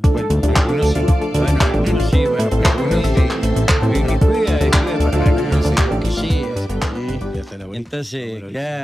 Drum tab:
HH |xxxxxxxxxxxxxxxx|xxxxxxxxxxxxxxxx|xxxxxxxxxxxxxxxx|xxxxxxxxxxxxxxxx|
CP |----x-------x---|----x----x--x---|----x-------x---|----x----x--x---|
BD |o---o---o---o---|o---o---o---o---|o---o---o---o---|o---o---o---o---|